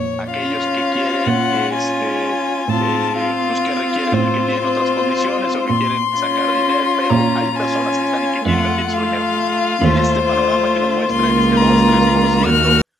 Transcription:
0, 0, Header, 1, 5, 480
1, 0, Start_track
1, 0, Key_signature, -5, "minor"
1, 0, Tempo, 955414
1, 1348, Time_signature, 6, 3, 24, 8
1, 1834, Tempo, 980392
1, 2314, Tempo, 1065719
1, 2794, Tempo, 952381
1, 3274, Tempo, 903614
1, 5194, Tempo, 872093
1, 6599, End_track
2, 0, Start_track
2, 0, Title_t, "Violin"
2, 0, Program_c, 0, 40
2, 0, Note_on_c, 0, 73, 48
2, 139, Note_off_c, 0, 73, 0
2, 157, Note_on_c, 0, 77, 48
2, 638, Note_on_c, 0, 78, 57
2, 646, Note_off_c, 0, 77, 0
2, 869, Note_off_c, 0, 78, 0
2, 872, Note_on_c, 0, 80, 47
2, 1351, Note_on_c, 0, 81, 47
2, 1359, Note_off_c, 0, 80, 0
2, 1588, Note_off_c, 0, 81, 0
2, 1591, Note_on_c, 0, 77, 51
2, 2070, Note_on_c, 0, 72, 55
2, 2077, Note_off_c, 0, 77, 0
2, 2791, Note_off_c, 0, 72, 0
2, 2794, Note_on_c, 0, 84, 60
2, 3511, Note_on_c, 0, 82, 51
2, 3519, Note_off_c, 0, 84, 0
2, 3759, Note_on_c, 0, 80, 54
2, 3767, Note_off_c, 0, 82, 0
2, 4235, Note_off_c, 0, 80, 0
2, 4238, Note_on_c, 0, 78, 52
2, 4486, Note_on_c, 0, 77, 53
2, 4494, Note_off_c, 0, 78, 0
2, 4967, Note_on_c, 0, 72, 66
2, 4975, Note_off_c, 0, 77, 0
2, 5666, Note_off_c, 0, 72, 0
2, 5669, Note_on_c, 0, 84, 65
2, 5912, Note_on_c, 0, 82, 63
2, 5921, Note_off_c, 0, 84, 0
2, 6397, Note_on_c, 0, 89, 78
2, 6406, Note_off_c, 0, 82, 0
2, 6599, Note_off_c, 0, 89, 0
2, 6599, End_track
3, 0, Start_track
3, 0, Title_t, "Violin"
3, 0, Program_c, 1, 40
3, 160, Note_on_c, 1, 65, 35
3, 861, Note_off_c, 1, 65, 0
3, 875, Note_on_c, 1, 65, 35
3, 1340, Note_off_c, 1, 65, 0
3, 1358, Note_on_c, 1, 65, 35
3, 1591, Note_off_c, 1, 65, 0
3, 1604, Note_on_c, 1, 65, 35
3, 2305, Note_off_c, 1, 65, 0
3, 2315, Note_on_c, 1, 65, 36
3, 2785, Note_off_c, 1, 65, 0
3, 3038, Note_on_c, 1, 65, 38
3, 3741, Note_off_c, 1, 65, 0
3, 3754, Note_on_c, 1, 65, 34
3, 4223, Note_off_c, 1, 65, 0
3, 4235, Note_on_c, 1, 65, 38
3, 4468, Note_off_c, 1, 65, 0
3, 4471, Note_on_c, 1, 65, 38
3, 4947, Note_off_c, 1, 65, 0
3, 4952, Note_on_c, 1, 65, 42
3, 5179, Note_off_c, 1, 65, 0
3, 5182, Note_on_c, 1, 65, 39
3, 5653, Note_off_c, 1, 65, 0
3, 5658, Note_on_c, 1, 65, 51
3, 6398, Note_on_c, 1, 66, 49
3, 6406, Note_off_c, 1, 65, 0
3, 6599, Note_off_c, 1, 66, 0
3, 6599, End_track
4, 0, Start_track
4, 0, Title_t, "Viola"
4, 0, Program_c, 2, 41
4, 154, Note_on_c, 2, 61, 31
4, 858, Note_off_c, 2, 61, 0
4, 871, Note_on_c, 2, 61, 30
4, 1338, Note_off_c, 2, 61, 0
4, 1351, Note_on_c, 2, 60, 34
4, 1585, Note_off_c, 2, 60, 0
4, 1588, Note_on_c, 2, 60, 34
4, 2298, Note_off_c, 2, 60, 0
4, 2309, Note_on_c, 2, 60, 30
4, 2782, Note_off_c, 2, 60, 0
4, 3037, Note_on_c, 2, 61, 34
4, 3741, Note_off_c, 2, 61, 0
4, 3761, Note_on_c, 2, 61, 33
4, 4223, Note_off_c, 2, 61, 0
4, 4226, Note_on_c, 2, 57, 36
4, 4465, Note_off_c, 2, 57, 0
4, 4469, Note_on_c, 2, 57, 37
4, 4946, Note_off_c, 2, 57, 0
4, 4959, Note_on_c, 2, 57, 37
4, 5188, Note_off_c, 2, 57, 0
4, 5192, Note_on_c, 2, 57, 36
4, 5658, Note_off_c, 2, 57, 0
4, 5663, Note_on_c, 2, 58, 46
4, 6372, Note_off_c, 2, 58, 0
4, 6394, Note_on_c, 2, 58, 52
4, 6599, Note_off_c, 2, 58, 0
4, 6599, End_track
5, 0, Start_track
5, 0, Title_t, "Cello"
5, 0, Program_c, 3, 42
5, 0, Note_on_c, 3, 46, 44
5, 545, Note_off_c, 3, 46, 0
5, 635, Note_on_c, 3, 46, 44
5, 1257, Note_off_c, 3, 46, 0
5, 1347, Note_on_c, 3, 45, 47
5, 1977, Note_off_c, 3, 45, 0
5, 2067, Note_on_c, 3, 45, 48
5, 2705, Note_off_c, 3, 45, 0
5, 2794, Note_on_c, 3, 46, 46
5, 3422, Note_off_c, 3, 46, 0
5, 3517, Note_on_c, 3, 46, 54
5, 4142, Note_off_c, 3, 46, 0
5, 4235, Note_on_c, 3, 41, 51
5, 4865, Note_off_c, 3, 41, 0
5, 4958, Note_on_c, 3, 39, 57
5, 5576, Note_off_c, 3, 39, 0
5, 5672, Note_on_c, 3, 37, 45
5, 6399, Note_on_c, 3, 39, 55
5, 6407, Note_off_c, 3, 37, 0
5, 6599, Note_off_c, 3, 39, 0
5, 6599, End_track
0, 0, End_of_file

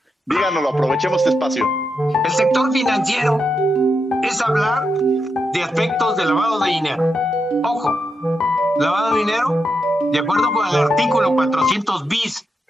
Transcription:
0, 0, Header, 1, 4, 480
1, 0, Start_track
1, 0, Tempo, 357143
1, 488, Time_signature, 7, 3, 24, 8
1, 15749, End_track
2, 0, Start_track
2, 0, Title_t, "Grand piano"
2, 0, Program_c, 0, 0
2, 489, Note_on_c, 0, 84, 64
2, 800, Note_off_c, 0, 84, 0
2, 1206, Note_on_c, 0, 81, 62
2, 1519, Note_off_c, 0, 81, 0
2, 2166, Note_on_c, 0, 84, 70
2, 2479, Note_off_c, 0, 84, 0
2, 2883, Note_on_c, 0, 81, 76
2, 3198, Note_off_c, 0, 81, 0
2, 3840, Note_on_c, 0, 79, 75
2, 4157, Note_off_c, 0, 79, 0
2, 4562, Note_on_c, 0, 78, 69
2, 4878, Note_off_c, 0, 78, 0
2, 5527, Note_on_c, 0, 79, 68
2, 5840, Note_off_c, 0, 79, 0
2, 6252, Note_on_c, 0, 78, 58
2, 6561, Note_off_c, 0, 78, 0
2, 7203, Note_on_c, 0, 79, 66
2, 7518, Note_off_c, 0, 79, 0
2, 7922, Note_on_c, 0, 78, 61
2, 8238, Note_off_c, 0, 78, 0
2, 8884, Note_on_c, 0, 79, 67
2, 9198, Note_off_c, 0, 79, 0
2, 9607, Note_on_c, 0, 78, 69
2, 9919, Note_off_c, 0, 78, 0
2, 10569, Note_on_c, 0, 86, 66
2, 10880, Note_off_c, 0, 86, 0
2, 11295, Note_on_c, 0, 83, 72
2, 11602, Note_off_c, 0, 83, 0
2, 12248, Note_on_c, 0, 86, 70
2, 12560, Note_off_c, 0, 86, 0
2, 12969, Note_on_c, 0, 83, 65
2, 13280, Note_off_c, 0, 83, 0
2, 13928, Note_on_c, 0, 84, 71
2, 14240, Note_off_c, 0, 84, 0
2, 14656, Note_on_c, 0, 81, 74
2, 14963, Note_off_c, 0, 81, 0
2, 15610, Note_on_c, 0, 84, 82
2, 15749, Note_off_c, 0, 84, 0
2, 15749, End_track
3, 0, Start_track
3, 0, Title_t, "Vibraphone"
3, 0, Program_c, 1, 11
3, 1449, Note_on_c, 1, 72, 50
3, 1687, Note_on_c, 1, 60, 57
3, 1760, Note_off_c, 1, 72, 0
3, 1999, Note_off_c, 1, 60, 0
3, 3130, Note_on_c, 1, 72, 60
3, 3374, Note_on_c, 1, 60, 59
3, 3441, Note_off_c, 1, 72, 0
3, 3682, Note_off_c, 1, 60, 0
3, 4808, Note_on_c, 1, 67, 55
3, 5047, Note_on_c, 1, 60, 52
3, 5120, Note_off_c, 1, 67, 0
3, 5359, Note_off_c, 1, 60, 0
3, 6490, Note_on_c, 1, 67, 47
3, 6727, Note_on_c, 1, 60, 48
3, 6801, Note_off_c, 1, 67, 0
3, 7039, Note_off_c, 1, 60, 0
3, 8172, Note_on_c, 1, 71, 47
3, 8411, Note_on_c, 1, 62, 56
3, 8481, Note_off_c, 1, 71, 0
3, 8721, Note_off_c, 1, 62, 0
3, 9850, Note_on_c, 1, 71, 51
3, 10089, Note_on_c, 1, 62, 56
3, 10160, Note_off_c, 1, 71, 0
3, 10400, Note_off_c, 1, 62, 0
3, 11527, Note_on_c, 1, 74, 53
3, 11769, Note_on_c, 1, 62, 54
3, 11840, Note_off_c, 1, 74, 0
3, 12080, Note_off_c, 1, 62, 0
3, 13210, Note_on_c, 1, 74, 58
3, 13447, Note_on_c, 1, 62, 62
3, 13521, Note_off_c, 1, 74, 0
3, 13760, Note_off_c, 1, 62, 0
3, 14412, Note_on_c, 1, 74, 56
3, 14721, Note_off_c, 1, 74, 0
3, 14889, Note_on_c, 1, 72, 55
3, 15132, Note_on_c, 1, 60, 56
3, 15200, Note_off_c, 1, 72, 0
3, 15441, Note_off_c, 1, 60, 0
3, 15749, End_track
4, 0, Start_track
4, 0, Title_t, "Bass clarinet"
4, 0, Program_c, 2, 71
4, 966, Note_on_c, 2, 50, 53
4, 1147, Note_off_c, 2, 50, 0
4, 2650, Note_on_c, 2, 50, 53
4, 2829, Note_off_c, 2, 50, 0
4, 4331, Note_on_c, 2, 50, 59
4, 4510, Note_off_c, 2, 50, 0
4, 6013, Note_on_c, 2, 50, 52
4, 6191, Note_off_c, 2, 50, 0
4, 7690, Note_on_c, 2, 52, 53
4, 7870, Note_off_c, 2, 52, 0
4, 9370, Note_on_c, 2, 52, 58
4, 9549, Note_off_c, 2, 52, 0
4, 11053, Note_on_c, 2, 52, 55
4, 11231, Note_off_c, 2, 52, 0
4, 12730, Note_on_c, 2, 52, 55
4, 12909, Note_off_c, 2, 52, 0
4, 14410, Note_on_c, 2, 50, 58
4, 14589, Note_off_c, 2, 50, 0
4, 15749, End_track
0, 0, End_of_file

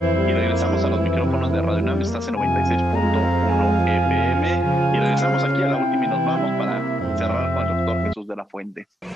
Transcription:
0, 0, Header, 1, 5, 480
1, 0, Start_track
1, 0, Key_signature, -4, "minor"
1, 0, Tempo, 1123596
1, 1014, Time_signature, 4, 2, 24, 8
1, 2459, Tempo, 1260504
1, 2939, Tempo, 1366743
1, 3332, End_track
2, 0, Start_track
2, 0, Title_t, "Clarinet"
2, 0, Program_c, 0, 71
2, 0, Note_on_c, 0, 72, 60
2, 748, Note_off_c, 0, 72, 0
2, 1012, Note_on_c, 0, 80, 73
2, 1261, Note_on_c, 0, 82, 69
2, 1268, Note_off_c, 0, 80, 0
2, 1493, Note_on_c, 0, 80, 70
2, 1500, Note_off_c, 0, 82, 0
2, 1969, Note_off_c, 0, 80, 0
2, 1972, Note_on_c, 0, 80, 64
2, 2215, Note_on_c, 0, 77, 60
2, 2221, Note_off_c, 0, 80, 0
2, 2452, Note_on_c, 0, 79, 57
2, 2458, Note_off_c, 0, 77, 0
2, 2690, Note_on_c, 0, 76, 51
2, 2695, Note_off_c, 0, 79, 0
2, 2933, Note_off_c, 0, 76, 0
2, 2935, Note_on_c, 0, 76, 57
2, 3332, Note_off_c, 0, 76, 0
2, 3332, End_track
3, 0, Start_track
3, 0, Title_t, "Alto saxophone"
3, 0, Program_c, 1, 65
3, 0, Note_on_c, 1, 64, 51
3, 897, Note_off_c, 1, 64, 0
3, 1024, Note_on_c, 1, 65, 51
3, 2448, Note_off_c, 1, 65, 0
3, 2459, Note_on_c, 1, 64, 42
3, 2940, Note_on_c, 1, 60, 36
3, 2946, Note_off_c, 1, 64, 0
3, 3332, Note_off_c, 1, 60, 0
3, 3332, End_track
4, 0, Start_track
4, 0, Title_t, "Tenor saxophone"
4, 0, Program_c, 2, 66
4, 0, Note_on_c, 2, 52, 45
4, 59, Note_off_c, 2, 52, 0
4, 63, Note_on_c, 2, 55, 49
4, 182, Note_on_c, 2, 58, 45
4, 188, Note_off_c, 2, 55, 0
4, 298, Note_on_c, 2, 55, 42
4, 304, Note_off_c, 2, 58, 0
4, 412, Note_on_c, 2, 52, 45
4, 419, Note_off_c, 2, 55, 0
4, 530, Note_on_c, 2, 48, 48
4, 536, Note_off_c, 2, 52, 0
4, 645, Note_on_c, 2, 52, 45
4, 652, Note_off_c, 2, 48, 0
4, 770, Note_on_c, 2, 55, 45
4, 776, Note_off_c, 2, 52, 0
4, 888, Note_on_c, 2, 58, 39
4, 894, Note_off_c, 2, 55, 0
4, 1007, Note_off_c, 2, 58, 0
4, 1010, Note_on_c, 2, 48, 44
4, 1140, Note_on_c, 2, 53, 46
4, 1147, Note_off_c, 2, 48, 0
4, 1257, Note_on_c, 2, 56, 44
4, 1263, Note_off_c, 2, 53, 0
4, 1379, Note_on_c, 2, 60, 42
4, 1386, Note_off_c, 2, 56, 0
4, 1499, Note_on_c, 2, 56, 44
4, 1505, Note_off_c, 2, 60, 0
4, 1619, Note_on_c, 2, 53, 44
4, 1625, Note_off_c, 2, 56, 0
4, 1736, Note_on_c, 2, 48, 38
4, 1743, Note_off_c, 2, 53, 0
4, 1860, Note_on_c, 2, 53, 44
4, 1867, Note_off_c, 2, 48, 0
4, 1976, Note_off_c, 2, 53, 0
4, 1980, Note_on_c, 2, 53, 46
4, 2102, Note_on_c, 2, 56, 39
4, 2108, Note_off_c, 2, 53, 0
4, 2224, Note_on_c, 2, 60, 41
4, 2230, Note_off_c, 2, 56, 0
4, 2341, Note_on_c, 2, 61, 36
4, 2347, Note_off_c, 2, 60, 0
4, 2461, Note_off_c, 2, 61, 0
4, 2463, Note_on_c, 2, 48, 38
4, 2577, Note_on_c, 2, 52, 38
4, 2583, Note_off_c, 2, 48, 0
4, 2692, Note_on_c, 2, 55, 34
4, 2698, Note_off_c, 2, 52, 0
4, 2812, Note_on_c, 2, 58, 30
4, 2818, Note_off_c, 2, 55, 0
4, 2935, Note_off_c, 2, 58, 0
4, 2938, Note_on_c, 2, 44, 32
4, 3058, Note_on_c, 2, 48, 31
4, 3063, Note_off_c, 2, 44, 0
4, 3178, Note_on_c, 2, 53, 30
4, 3183, Note_off_c, 2, 48, 0
4, 3296, Note_on_c, 2, 56, 29
4, 3301, Note_off_c, 2, 53, 0
4, 3332, Note_off_c, 2, 56, 0
4, 3332, End_track
5, 0, Start_track
5, 0, Title_t, "Baritone saxophone"
5, 0, Program_c, 3, 67
5, 0, Note_on_c, 3, 41, 52
5, 882, Note_off_c, 3, 41, 0
5, 1011, Note_on_c, 3, 41, 52
5, 1973, Note_on_c, 3, 49, 47
5, 1979, Note_off_c, 3, 41, 0
5, 2454, Note_off_c, 3, 49, 0
5, 2456, Note_on_c, 3, 48, 40
5, 2935, Note_on_c, 3, 41, 36
5, 2941, Note_off_c, 3, 48, 0
5, 3332, Note_off_c, 3, 41, 0
5, 3332, End_track
0, 0, End_of_file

